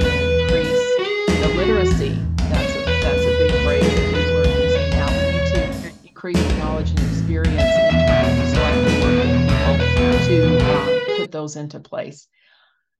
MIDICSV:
0, 0, Header, 1, 8, 480
1, 0, Start_track
1, 0, Tempo, 632244
1, 7, Time_signature, 4, 2, 24, 8
1, 8553, End_track
2, 0, Start_track
2, 0, Title_t, "Lead electric guitar"
2, 0, Program_c, 0, 29
2, 33, Note_on_c, 0, 71, 82
2, 747, Note_off_c, 0, 71, 0
2, 750, Note_on_c, 0, 68, 70
2, 1229, Note_off_c, 0, 68, 0
2, 1229, Note_on_c, 0, 66, 70
2, 1430, Note_off_c, 0, 66, 0
2, 1947, Note_on_c, 0, 73, 91
2, 2179, Note_on_c, 0, 71, 86
2, 2186, Note_off_c, 0, 73, 0
2, 2665, Note_off_c, 0, 71, 0
2, 2674, Note_on_c, 0, 71, 85
2, 2910, Note_off_c, 0, 71, 0
2, 2915, Note_on_c, 0, 68, 82
2, 3143, Note_off_c, 0, 68, 0
2, 3146, Note_on_c, 0, 71, 86
2, 3608, Note_on_c, 0, 73, 80
2, 3633, Note_off_c, 0, 71, 0
2, 4300, Note_off_c, 0, 73, 0
2, 5757, Note_on_c, 0, 76, 92
2, 5990, Note_off_c, 0, 76, 0
2, 5999, Note_on_c, 0, 76, 82
2, 6244, Note_off_c, 0, 76, 0
2, 6247, Note_on_c, 0, 73, 91
2, 6495, Note_off_c, 0, 73, 0
2, 6497, Note_on_c, 0, 71, 79
2, 6704, Note_off_c, 0, 71, 0
2, 6713, Note_on_c, 0, 71, 84
2, 6958, Note_on_c, 0, 73, 78
2, 6968, Note_off_c, 0, 71, 0
2, 7439, Note_on_c, 0, 71, 80
2, 7456, Note_off_c, 0, 73, 0
2, 7665, Note_off_c, 0, 71, 0
2, 7683, Note_on_c, 0, 71, 85
2, 8412, Note_off_c, 0, 71, 0
2, 8415, Note_on_c, 0, 68, 75
2, 8553, Note_off_c, 0, 68, 0
2, 8553, End_track
3, 0, Start_track
3, 0, Title_t, "Distorted electric guitar"
3, 0, Program_c, 1, 30
3, 6009, Note_on_c, 1, 40, 54
3, 6009, Note_on_c, 1, 47, 60
3, 6121, Note_off_c, 1, 40, 0
3, 6124, Note_off_c, 1, 47, 0
3, 6130, Note_on_c, 1, 40, 90
3, 6133, Note_on_c, 1, 47, 100
3, 6235, Note_off_c, 1, 40, 0
3, 6236, Note_off_c, 1, 47, 0
3, 6244, Note_on_c, 1, 40, 58
3, 6245, Note_on_c, 1, 47, 62
3, 6349, Note_off_c, 1, 40, 0
3, 6352, Note_off_c, 1, 47, 0
3, 6358, Note_on_c, 1, 40, 56
3, 6361, Note_on_c, 1, 47, 66
3, 6471, Note_off_c, 1, 47, 0
3, 6474, Note_on_c, 1, 50, 80
3, 6483, Note_on_c, 1, 57, 98
3, 6484, Note_off_c, 1, 40, 0
3, 6594, Note_off_c, 1, 50, 0
3, 6599, Note_off_c, 1, 57, 0
3, 6603, Note_on_c, 1, 47, 67
3, 6605, Note_on_c, 1, 40, 58
3, 6715, Note_off_c, 1, 40, 0
3, 6715, Note_off_c, 1, 47, 0
3, 6724, Note_on_c, 1, 40, 59
3, 6724, Note_on_c, 1, 47, 68
3, 6833, Note_off_c, 1, 47, 0
3, 6834, Note_off_c, 1, 40, 0
3, 6842, Note_on_c, 1, 47, 89
3, 6843, Note_on_c, 1, 40, 84
3, 6951, Note_off_c, 1, 40, 0
3, 6951, Note_off_c, 1, 47, 0
3, 6960, Note_on_c, 1, 40, 57
3, 6960, Note_on_c, 1, 47, 62
3, 7067, Note_off_c, 1, 40, 0
3, 7073, Note_off_c, 1, 47, 0
3, 7076, Note_on_c, 1, 40, 57
3, 7082, Note_on_c, 1, 47, 63
3, 7190, Note_off_c, 1, 47, 0
3, 7193, Note_on_c, 1, 50, 81
3, 7198, Note_on_c, 1, 57, 100
3, 7202, Note_off_c, 1, 40, 0
3, 7313, Note_off_c, 1, 50, 0
3, 7315, Note_off_c, 1, 57, 0
3, 7317, Note_on_c, 1, 40, 55
3, 7322, Note_on_c, 1, 47, 59
3, 7514, Note_off_c, 1, 40, 0
3, 7516, Note_off_c, 1, 47, 0
3, 7559, Note_on_c, 1, 40, 75
3, 7562, Note_on_c, 1, 47, 78
3, 7667, Note_off_c, 1, 40, 0
3, 7672, Note_off_c, 1, 47, 0
3, 7676, Note_on_c, 1, 40, 58
3, 7681, Note_on_c, 1, 47, 60
3, 7873, Note_off_c, 1, 40, 0
3, 7875, Note_off_c, 1, 47, 0
3, 7919, Note_on_c, 1, 40, 55
3, 7919, Note_on_c, 1, 47, 62
3, 8035, Note_off_c, 1, 40, 0
3, 8038, Note_on_c, 1, 43, 83
3, 8039, Note_off_c, 1, 47, 0
3, 8042, Note_on_c, 1, 50, 96
3, 8154, Note_off_c, 1, 43, 0
3, 8156, Note_off_c, 1, 50, 0
3, 8553, End_track
4, 0, Start_track
4, 0, Title_t, "Picked electric bass"
4, 0, Program_c, 2, 34
4, 10, Note_on_c, 2, 28, 64
4, 232, Note_off_c, 2, 28, 0
4, 244, Note_on_c, 2, 28, 70
4, 357, Note_off_c, 2, 28, 0
4, 367, Note_on_c, 2, 31, 85
4, 479, Note_off_c, 2, 31, 0
4, 973, Note_on_c, 2, 28, 73
4, 1083, Note_off_c, 2, 28, 0
4, 1086, Note_on_c, 2, 35, 87
4, 1311, Note_off_c, 2, 35, 0
4, 1332, Note_on_c, 2, 28, 72
4, 1442, Note_off_c, 2, 28, 0
4, 1451, Note_on_c, 2, 33, 85
4, 1674, Note_off_c, 2, 33, 0
4, 1686, Note_on_c, 2, 28, 74
4, 1800, Note_off_c, 2, 28, 0
4, 1808, Note_on_c, 2, 28, 84
4, 1921, Note_off_c, 2, 28, 0
4, 2165, Note_on_c, 2, 28, 72
4, 2279, Note_off_c, 2, 28, 0
4, 2289, Note_on_c, 2, 28, 82
4, 2398, Note_off_c, 2, 28, 0
4, 2403, Note_on_c, 2, 28, 72
4, 2518, Note_off_c, 2, 28, 0
4, 2535, Note_on_c, 2, 28, 77
4, 2645, Note_off_c, 2, 28, 0
4, 2650, Note_on_c, 2, 38, 81
4, 2762, Note_off_c, 2, 38, 0
4, 2765, Note_on_c, 2, 28, 68
4, 2880, Note_off_c, 2, 28, 0
4, 2890, Note_on_c, 2, 28, 73
4, 3002, Note_off_c, 2, 28, 0
4, 3014, Note_on_c, 2, 28, 85
4, 3124, Note_off_c, 2, 28, 0
4, 3133, Note_on_c, 2, 28, 74
4, 3244, Note_off_c, 2, 28, 0
4, 3253, Note_on_c, 2, 28, 71
4, 3362, Note_off_c, 2, 28, 0
4, 3367, Note_on_c, 2, 38, 82
4, 3481, Note_off_c, 2, 38, 0
4, 3489, Note_on_c, 2, 28, 69
4, 3713, Note_off_c, 2, 28, 0
4, 3728, Note_on_c, 2, 28, 83
4, 3841, Note_off_c, 2, 28, 0
4, 3852, Note_on_c, 2, 28, 68
4, 4075, Note_off_c, 2, 28, 0
4, 4089, Note_on_c, 2, 28, 72
4, 4202, Note_off_c, 2, 28, 0
4, 4212, Note_on_c, 2, 31, 83
4, 4323, Note_off_c, 2, 31, 0
4, 4812, Note_on_c, 2, 28, 69
4, 4923, Note_off_c, 2, 28, 0
4, 4932, Note_on_c, 2, 35, 84
4, 5155, Note_off_c, 2, 35, 0
4, 5163, Note_on_c, 2, 28, 66
4, 5278, Note_off_c, 2, 28, 0
4, 5294, Note_on_c, 2, 33, 81
4, 5516, Note_off_c, 2, 33, 0
4, 5525, Note_on_c, 2, 28, 73
4, 5639, Note_off_c, 2, 28, 0
4, 5653, Note_on_c, 2, 28, 76
4, 5763, Note_off_c, 2, 28, 0
4, 6003, Note_on_c, 2, 28, 71
4, 6118, Note_off_c, 2, 28, 0
4, 6127, Note_on_c, 2, 28, 89
4, 6236, Note_off_c, 2, 28, 0
4, 6240, Note_on_c, 2, 28, 73
4, 6350, Note_off_c, 2, 28, 0
4, 6354, Note_on_c, 2, 28, 70
4, 6473, Note_off_c, 2, 28, 0
4, 6485, Note_on_c, 2, 38, 81
4, 6588, Note_off_c, 2, 38, 0
4, 6592, Note_on_c, 2, 28, 72
4, 6706, Note_off_c, 2, 28, 0
4, 6710, Note_on_c, 2, 28, 70
4, 6830, Note_off_c, 2, 28, 0
4, 6847, Note_on_c, 2, 28, 90
4, 6943, Note_off_c, 2, 28, 0
4, 6948, Note_on_c, 2, 28, 75
4, 7069, Note_off_c, 2, 28, 0
4, 7078, Note_on_c, 2, 28, 71
4, 7194, Note_off_c, 2, 28, 0
4, 7204, Note_on_c, 2, 38, 88
4, 7315, Note_off_c, 2, 38, 0
4, 7319, Note_on_c, 2, 28, 74
4, 7546, Note_off_c, 2, 28, 0
4, 7569, Note_on_c, 2, 28, 88
4, 7679, Note_off_c, 2, 28, 0
4, 7683, Note_on_c, 2, 28, 64
4, 7904, Note_off_c, 2, 28, 0
4, 7909, Note_on_c, 2, 28, 74
4, 8028, Note_off_c, 2, 28, 0
4, 8041, Note_on_c, 2, 31, 85
4, 8154, Note_off_c, 2, 31, 0
4, 8553, End_track
5, 0, Start_track
5, 0, Title_t, "Muted distorted electric guitar strokes"
5, 5889, Note_on_c, 9, 29, 50
5, 5965, Note_off_c, 9, 29, 0
5, 8553, End_track
6, 0, Start_track
6, 0, Title_t, "Muted overdriven electric guitar strokes"
6, 5890, Note_on_c, 9, 29, 54
6, 5966, Note_off_c, 9, 29, 0
6, 8553, End_track
7, 0, Start_track
7, 0, Title_t, "Muted picked electric bass strokes"
7, 2042, Note_on_c, 9, 29, 38
7, 2118, Note_off_c, 9, 29, 0
7, 5891, Note_on_c, 9, 29, 36
7, 5967, Note_off_c, 9, 29, 0
7, 8553, End_track
8, 0, Start_track
8, 0, Title_t, "Drums"
8, 7, Note_on_c, 9, 36, 88
8, 11, Note_on_c, 9, 46, 51
8, 83, Note_off_c, 9, 36, 0
8, 87, Note_off_c, 9, 46, 0
8, 369, Note_on_c, 9, 36, 96
8, 445, Note_off_c, 9, 36, 0
8, 487, Note_on_c, 9, 46, 51
8, 563, Note_off_c, 9, 46, 0
8, 967, Note_on_c, 9, 46, 47
8, 971, Note_on_c, 9, 38, 99
8, 1043, Note_off_c, 9, 46, 0
8, 1047, Note_off_c, 9, 38, 0
8, 1089, Note_on_c, 9, 36, 91
8, 1165, Note_off_c, 9, 36, 0
8, 1451, Note_on_c, 9, 36, 92
8, 1454, Note_on_c, 9, 46, 45
8, 1526, Note_off_c, 9, 36, 0
8, 1530, Note_off_c, 9, 46, 0
8, 1810, Note_on_c, 9, 36, 101
8, 1886, Note_off_c, 9, 36, 0
8, 1931, Note_on_c, 9, 36, 88
8, 1935, Note_on_c, 9, 46, 46
8, 2007, Note_off_c, 9, 36, 0
8, 2011, Note_off_c, 9, 46, 0
8, 2291, Note_on_c, 9, 36, 89
8, 2367, Note_off_c, 9, 36, 0
8, 2411, Note_on_c, 9, 46, 44
8, 2487, Note_off_c, 9, 46, 0
8, 2651, Note_on_c, 9, 36, 97
8, 2727, Note_off_c, 9, 36, 0
8, 2779, Note_on_c, 9, 38, 30
8, 2855, Note_off_c, 9, 38, 0
8, 2892, Note_on_c, 9, 46, 44
8, 2896, Note_on_c, 9, 38, 101
8, 2968, Note_off_c, 9, 46, 0
8, 2972, Note_off_c, 9, 38, 0
8, 3013, Note_on_c, 9, 36, 97
8, 3089, Note_off_c, 9, 36, 0
8, 3373, Note_on_c, 9, 36, 95
8, 3378, Note_on_c, 9, 46, 43
8, 3449, Note_off_c, 9, 36, 0
8, 3454, Note_off_c, 9, 46, 0
8, 3734, Note_on_c, 9, 36, 96
8, 3810, Note_off_c, 9, 36, 0
8, 3854, Note_on_c, 9, 36, 90
8, 3855, Note_on_c, 9, 46, 50
8, 3930, Note_off_c, 9, 36, 0
8, 3931, Note_off_c, 9, 46, 0
8, 4214, Note_on_c, 9, 36, 93
8, 4290, Note_off_c, 9, 36, 0
8, 4344, Note_on_c, 9, 46, 47
8, 4420, Note_off_c, 9, 46, 0
8, 4814, Note_on_c, 9, 46, 48
8, 4818, Note_on_c, 9, 38, 94
8, 4890, Note_off_c, 9, 46, 0
8, 4894, Note_off_c, 9, 38, 0
8, 4934, Note_on_c, 9, 36, 98
8, 5010, Note_off_c, 9, 36, 0
8, 5294, Note_on_c, 9, 36, 93
8, 5298, Note_on_c, 9, 46, 46
8, 5370, Note_off_c, 9, 36, 0
8, 5374, Note_off_c, 9, 46, 0
8, 5653, Note_on_c, 9, 36, 100
8, 5729, Note_off_c, 9, 36, 0
8, 5773, Note_on_c, 9, 36, 82
8, 5777, Note_on_c, 9, 46, 47
8, 5849, Note_off_c, 9, 36, 0
8, 5853, Note_off_c, 9, 46, 0
8, 6132, Note_on_c, 9, 36, 91
8, 6208, Note_off_c, 9, 36, 0
8, 6252, Note_on_c, 9, 46, 45
8, 6328, Note_off_c, 9, 46, 0
8, 6489, Note_on_c, 9, 36, 95
8, 6565, Note_off_c, 9, 36, 0
8, 6614, Note_on_c, 9, 38, 30
8, 6690, Note_off_c, 9, 38, 0
8, 6731, Note_on_c, 9, 46, 47
8, 6735, Note_on_c, 9, 38, 94
8, 6807, Note_off_c, 9, 46, 0
8, 6811, Note_off_c, 9, 38, 0
8, 6849, Note_on_c, 9, 36, 93
8, 6925, Note_off_c, 9, 36, 0
8, 7205, Note_on_c, 9, 46, 44
8, 7206, Note_on_c, 9, 36, 89
8, 7281, Note_off_c, 9, 46, 0
8, 7282, Note_off_c, 9, 36, 0
8, 7567, Note_on_c, 9, 36, 94
8, 7643, Note_off_c, 9, 36, 0
8, 7685, Note_on_c, 9, 46, 45
8, 7687, Note_on_c, 9, 36, 87
8, 7761, Note_off_c, 9, 46, 0
8, 7763, Note_off_c, 9, 36, 0
8, 8046, Note_on_c, 9, 36, 92
8, 8122, Note_off_c, 9, 36, 0
8, 8162, Note_on_c, 9, 46, 44
8, 8238, Note_off_c, 9, 46, 0
8, 8528, Note_on_c, 9, 38, 29
8, 8553, Note_off_c, 9, 38, 0
8, 8553, End_track
0, 0, End_of_file